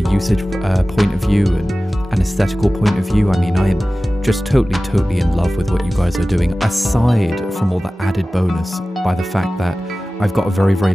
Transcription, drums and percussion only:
0.05 kick, closed hi-hat
0.29 kick, closed hi-hat
0.52 closed hi-hat
0.76 kick, closed hi-hat
0.99 clap, closed hi-hat
1.23 kick, closed hi-hat
1.46 kick, closed hi-hat
1.69 closed hi-hat
1.93 kick, closed hi-hat
2.16 kick, closed hi-hat
2.40 closed hi-hat
2.63 kick, closed hi-hat
2.87 clap, closed hi-hat
3.10 kick, closed hi-hat
3.34 closed hi-hat
3.57 closed hi-hat
3.80 kick, closed hi-hat
4.04 kick, closed hi-hat
4.28 closed hi-hat
4.51 kick, closed hi-hat
4.74 clap, closed hi-hat
4.98 kick, closed hi-hat
5.21 kick, closed hi-hat
5.44 closed hi-hat
5.68 kick, closed hi-hat
5.80 cross-stick
5.91 kick, open hi-hat
6.15 cross-stick, closed hi-hat
6.23 closed hi-hat
6.30 closed hi-hat
6.38 kick, closed hi-hat
6.62 clap, closed hi-hat
6.85 kick, closed hi-hat

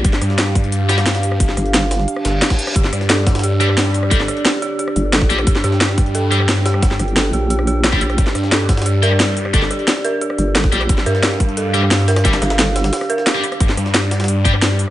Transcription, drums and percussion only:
0.05 kick, closed hi-hat
0.13 snare
0.21 cross-stick, closed hi-hat
0.30 snare
0.38 snare, closed hi-hat
0.47 snare
0.55 kick, closed hi-hat
0.64 closed hi-hat
0.72 closed hi-hat
0.89 snare, closed hi-hat
0.98 cross-stick, snare, closed hi-hat
1.06 snare, closed hi-hat
1.15 snare, closed hi-hat
1.23 closed hi-hat
1.32 cross-stick
1.40 kick, closed hi-hat
1.49 snare
1.57 cross-stick, closed hi-hat
1.66 closed hi-hat
1.74 snare, closed hi-hat
1.83 snare
1.91 snare, closed hi-hat
1.99 snare
2.08 closed hi-hat
2.16 cross-stick
2.25 snare, closed hi-hat
2.42 snare, closed hi-hat
2.50 kick, snare, closed hi-hat
2.59 closed hi-hat
2.67 cross-stick, closed hi-hat
2.76 kick, closed hi-hat
2.84 snare
2.93 cross-stick, closed hi-hat
3.01 snare
3.10 snare, closed hi-hat
3.18 snare
3.27 kick, snare, closed hi-hat
3.35 snare, closed hi-hat
3.39 snare, closed hi-hat
3.44 closed hi-hat
3.60 closed hi-hat
3.69 cross-stick
3.77 snare, closed hi-hat, open hi-hat
3.86 snare
3.94 closed hi-hat
4.03 cross-stick
4.11 kick, closed hi-hat
4.20 snare
4.28 cross-stick, closed hi-hat
4.37 closed hi-hat
4.45 snare, closed hi-hat
4.54 snare
4.62 closed hi-hat
4.79 closed hi-hat
4.88 cross-stick
4.96 closed hi-hat
5.13 snare, closed hi-hat
5.21 kick, snare
5.30 closed hi-hat
5.38 cross-stick, closed hi-hat
5.47 kick, closed hi-hat
5.55 snare
5.64 cross-stick, closed hi-hat
5.72 snare
5.81 snare, closed hi-hat
5.89 snare
5.98 kick, closed hi-hat
6.06 closed hi-hat
6.15 closed hi-hat
6.32 closed hi-hat
6.40 cross-stick
6.49 snare, closed hi-hat, open hi-hat
6.57 snare
6.66 snare, closed hi-hat
6.74 cross-stick
6.82 kick, snare, closed hi-hat
6.91 snare
6.99 cross-stick, closed hi-hat
7.08 closed hi-hat
7.16 snare, closed hi-hat
7.25 snare
7.33 closed hi-hat
7.50 closed hi-hat
7.59 cross-stick
7.67 closed hi-hat
7.84 snare, closed hi-hat
7.93 kick, snare
8.01 closed hi-hat
8.10 cross-stick, closed hi-hat
8.18 kick, closed hi-hat
8.27 snare
8.35 cross-stick, closed hi-hat
8.44 snare
8.52 snare, closed hi-hat
8.60 snare
8.69 kick, snare, closed hi-hat
8.77 snare, closed hi-hat
8.82 snare, closed hi-hat
8.86 closed hi-hat
9.03 closed hi-hat
9.11 cross-stick
9.20 snare, closed hi-hat, open hi-hat
9.28 snare
9.37 closed hi-hat
9.45 cross-stick
9.54 kick, closed hi-hat
9.62 snare
9.71 cross-stick, closed hi-hat
9.79 closed hi-hat
9.88 snare, closed hi-hat
9.96 snare
10.05 closed hi-hat
10.21 closed hi-hat
10.30 cross-stick
10.38 closed hi-hat
10.55 snare, closed hi-hat
10.64 kick, snare
10.72 closed hi-hat
10.81 cross-stick, closed hi-hat
10.89 kick, closed hi-hat
10.98 snare
11.06 cross-stick, closed hi-hat
11.15 snare
11.23 snare, closed hi-hat
11.32 snare
11.40 kick, closed hi-hat
11.49 closed hi-hat
11.57 closed hi-hat
11.74 closed hi-hat
11.82 cross-stick
11.91 snare, closed hi-hat, open hi-hat
11.99 snare
12.08 snare, closed hi-hat
12.16 cross-stick, snare, closed hi-hat
12.25 kick, snare, closed hi-hat
12.33 snare, closed hi-hat
12.42 cross-stick, snare, closed hi-hat
12.50 snare, closed hi-hat
12.59 snare, closed hi-hat
12.67 snare
12.76 snare, closed hi-hat
12.84 snare, closed hi-hat
12.93 snare, closed hi-hat, open hi-hat
13.01 cross-stick, snare
13.10 closed hi-hat
13.18 snare
13.27 snare, closed hi-hat
13.35 snare
13.44 closed hi-hat
13.52 cross-stick, closed hi-hat
13.60 kick, closed hi-hat
13.69 snare
13.77 cross-stick, closed hi-hat
13.86 snare
13.94 snare, closed hi-hat
14.03 snare
14.11 snare, closed hi-hat
14.20 snare, closed hi-hat
14.24 snare, closed hi-hat
14.28 closed hi-hat
14.45 kick, closed hi-hat
14.54 cross-stick
14.62 snare, closed hi-hat, open hi-hat
14.71 snare
14.79 closed hi-hat

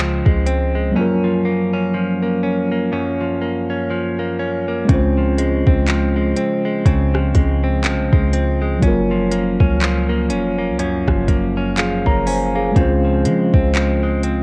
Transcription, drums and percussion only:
0.26 kick
0.47 closed hi-hat
4.89 kick, closed hi-hat
5.38 closed hi-hat
5.67 kick
5.88 clap, closed hi-hat
6.37 closed hi-hat
6.86 kick, closed hi-hat
7.15 cross-stick
7.35 kick, closed hi-hat
7.84 clap, closed hi-hat
8.13 kick
8.33 closed hi-hat
8.82 kick, closed hi-hat
9.32 closed hi-hat
9.60 kick
9.81 clap, closed hi-hat
10.30 closed hi-hat
10.79 closed hi-hat
11.08 kick, cross-stick
11.28 kick, closed hi-hat
11.77 clap, closed hi-hat
12.06 kick
12.27 open hi-hat
12.76 kick, closed hi-hat
13.25 closed hi-hat
13.54 kick
13.75 clap, closed hi-hat
14.23 closed hi-hat

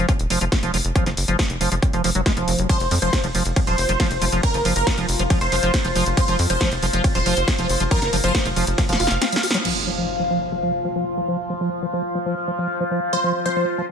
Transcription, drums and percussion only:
0.09 kick, closed hi-hat
0.19 closed hi-hat
0.30 open hi-hat
0.41 closed hi-hat
0.52 kick, snare, closed hi-hat
0.63 closed hi-hat
0.74 open hi-hat
0.85 closed hi-hat
0.96 kick, closed hi-hat
1.06 snare, closed hi-hat
1.17 open hi-hat
1.28 closed hi-hat
1.39 kick, snare, closed hi-hat
1.50 closed hi-hat
1.61 open hi-hat
1.72 closed hi-hat
1.82 kick, closed hi-hat
1.93 closed hi-hat
2.04 open hi-hat
2.15 closed hi-hat
2.26 kick, snare, closed hi-hat
2.37 closed hi-hat
2.48 open hi-hat
2.59 closed hi-hat
2.69 kick, closed hi-hat, ride
2.80 closed hi-hat
2.91 open hi-hat
3.02 closed hi-hat
3.13 kick, snare, closed hi-hat, ride
3.24 closed hi-hat
3.35 open hi-hat
3.46 closed hi-hat
3.56 kick, closed hi-hat, ride
3.67 closed hi-hat
3.78 open hi-hat
3.89 closed hi-hat
4.00 kick, snare, closed hi-hat, ride
4.11 closed hi-hat
4.22 open hi-hat
4.32 closed hi-hat
4.43 kick, closed hi-hat, ride
4.54 closed hi-hat
4.65 open hi-hat
4.76 closed hi-hat
4.87 kick, snare, closed hi-hat, ride
4.98 closed hi-hat
5.09 open hi-hat
5.19 closed hi-hat
5.30 kick, closed hi-hat, ride
5.41 closed hi-hat
5.52 open hi-hat
5.63 closed hi-hat
5.74 kick, snare, closed hi-hat, ride
5.85 closed hi-hat
5.96 open hi-hat
6.06 closed hi-hat
6.17 kick, closed hi-hat, ride
6.28 closed hi-hat
6.39 open hi-hat
6.50 closed hi-hat
6.61 kick, snare, closed hi-hat, ride
6.72 closed hi-hat
6.83 open hi-hat
6.93 closed hi-hat
7.04 kick, closed hi-hat, ride
7.15 closed hi-hat
7.26 open hi-hat
7.37 closed hi-hat
7.48 kick, snare, closed hi-hat, ride
7.59 closed hi-hat
7.69 open hi-hat
7.80 closed hi-hat
7.91 kick, closed hi-hat, ride
8.02 snare, closed hi-hat
8.13 open hi-hat
8.24 closed hi-hat
8.35 kick, snare, closed hi-hat, ride
8.46 closed hi-hat
8.56 open hi-hat
8.67 closed hi-hat
8.78 kick, snare, closed hi-hat, ride
8.89 snare, closed hi-hat
9.00 open hi-hat
9.07 snare, closed hi-hat
9.22 snare, closed hi-hat, ride
9.32 snare, closed hi-hat
9.43 open hi-hat
9.51 snare, closed hi-hat
9.65 crash

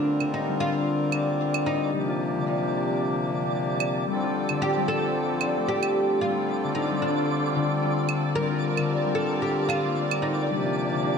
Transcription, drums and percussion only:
0.20 claves
1.12 claves
1.54 claves
3.80 claves
4.49 claves
5.41 claves
5.83 claves
8.09 claves
8.77 claves
9.70 claves
10.11 claves

